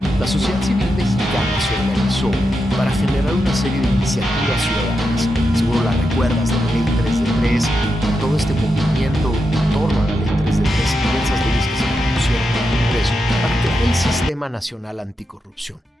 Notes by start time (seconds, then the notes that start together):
0.05 G1 C3 G3, kick, open hi-hat
0.24 C2 C3 G3, open hi-hat
0.42 C2 C3 G3, snare, open hi-hat
0.62 C3 G3, open hi-hat
0.81 C2 C3 G3, kick, open hi-hat
0.99 A#1 C3 G3, open hi-hat
1.18 G#1 G#2 D#3 G#3, snare, open hi-hat
1.37 D#2 D#3 A#3 D#4, kick, open hi-hat
1.56 C2 C3 G3 C4, open hi-hat
1.75 C2 C3 G3, open hi-hat
1.94 C2 C3 G3, snare, open hi-hat
2.14 C3 G3, open hi-hat
2.33 G2 C3 G3, kick, open hi-hat
2.52 C2 C3 G3, open hi-hat
2.70 C3 G3, snare, open hi-hat
2.89 G2 C3 G3, kick, open hi-hat
3.07 G1 C3 G3, kick, open hi-hat
3.27 C2 C3 G3, open hi-hat
3.46 C2 C3 G3, snare, open hi-hat
3.64 C3 G3, open hi-hat
3.83 C2 C3 G3, kick, open hi-hat
4.01 A#1 C3 G3, open hi-hat
4.21 G#1 G#2 D#3 G#3, snare
4.41 A#1 A#2 F3 A#3, floor tom
4.60 A#1 D#3 A#3 D#4, open hi-hat
4.78 A#1 D#3 A#3, open hi-hat
4.97 A#1 D#3 A#3, snare, open hi-hat
5.17 D#3 A#3, open hi-hat
5.35 F2 D#3 A#3, kick, open hi-hat
5.54 A#1 D#3 A#3, open hi-hat
5.72 A#2 D#3 A#3, snare, open hi-hat
5.92 F2 D#3 A#3, kick, open hi-hat
6.10 F1 D#3 A#3, kick, open hi-hat
6.30 A#1 D#3 A#3, open hi-hat
6.47 A#1 D#3 A#3, snare, open hi-hat
6.68 D#3 A#3, open hi-hat
6.87 A#1 D#3 A#3, kick, open hi-hat
7.05 G#1 D#3 A#3, open hi-hat
7.24 A#1 D#3 A#3, snare, open hi-hat
7.44 A#1 D#3 A#3, kick, open hi-hat
7.63 G#1 G#2 D#3 G#3, kick, open hi-hat
7.83 G#1 G#2 D#3, open hi-hat
8.01 G#1 G#2 D#3, snare, open hi-hat
8.19 G#2 D#3, open hi-hat
8.39 D#2 G#2 D#3, kick, open hi-hat
8.57 G#1 G#2 D#3, open hi-hat
8.75 G#2 D#3, snare, open hi-hat
8.95 D#2 G#2 D#3, kick, open hi-hat
9.14 D#2 G#2 D#3, kick, open hi-hat
9.34 G#1 G#2 D#3, open hi-hat
9.52 G#1 G#2 D#3, snare, open hi-hat
9.71 G#2 D#3, open hi-hat
9.89 G#1 G#2 D#3, kick, snare
10.08 F1 G#2 D#3
10.26 G#1 G#2 D#3, mid tom
10.47 G#1 G#2 D#3, floor tom
10.64 C2 C3 G3 C4, kick, crash
10.85 C2 C3 G3 C4
11.03 C2 C3 G3 C4, snare, open hi-hat
11.22 C3 G3 C4, kick
11.40 C2 C3 G3 C4, kick, open hi-hat
11.59 G2 C3 G3 C4
11.78 C2 C3 G3 C4, snare, open hi-hat
11.97 C2 C3 G3 C4, kick
12.16 A#1 A#2 F3 A#3, kick, open hi-hat
12.35 A#1 A#2 F3 A#3
12.53 A#1 A#2 F3 A#3, snare, open hi-hat
12.73 A#1 A#2 F3 A#3, kick
12.91 G#2 A#2 F3 A#3, kick, open hi-hat
13.10 A#1 A#2 F3 A#3
13.28 A#1 A#2 F3 A#3, snare, open hi-hat
13.48 A#1 A#2 F3 A#3, kick
13.66 F1 F2 C3 F3, kick, open hi-hat
13.85 F1 F2 C3 F3
14.03 F1 F2 C3 F3, snare, open hi-hat
14.22 F2 C3 F3, kick